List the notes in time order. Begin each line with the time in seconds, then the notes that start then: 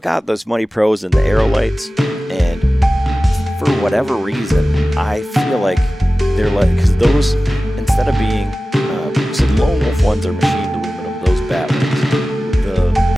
1.12 G1 A3 G4 A4, kick, ride
1.37 snare
1.55 ride
1.78 ride
1.97 A4, snare, ride
2.40 kick, ride
2.63 C2
2.82 G5, kick, ride
3.06 snare
3.24 F2, kick, open hi-hat
3.46 ride
3.65 G4, snare, ride
3.88 ride
4.08 ride
4.32 snare
4.50 D2 A4, kick, ride
4.74 snare
4.92 ride
5.34 F#5, snare, ride
5.77 kick, ride
6.00 F1, ride
6.19 G4, ride
6.44 snare
6.62 F2, kick, ride
6.84 kick
7.03 G1 A4, snare, ride
7.46 snare, ride
7.88 G1 G5, kick, ride
8.13 snare
8.30 ride
8.53 ride
8.72 G4, snare, ride
9.15 snare, ride
9.37 C2, snare, ride
9.57 A4, kick, ride
9.81 snare
9.99 F2, kick, open hi-hat
10.22 ride
10.41 G5, snare, ride
10.64 ride
10.84 ride
11.26 D2 F#4, kick, ride
11.51 snare
11.68 snare, ride
11.80 snare, ride
11.91 snare, ride
12.01 snare, ride
12.11 A4, snare, ride
12.53 kick, ride
12.76 F1, ride
12.95 F1 G5, ride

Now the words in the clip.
got those Muddy Pros and the Aero lights, and for whatever reason, I feel like they're like because those instead of being um, so the Lone Wolf ones are machined aluminum, those bat wings. mhm. The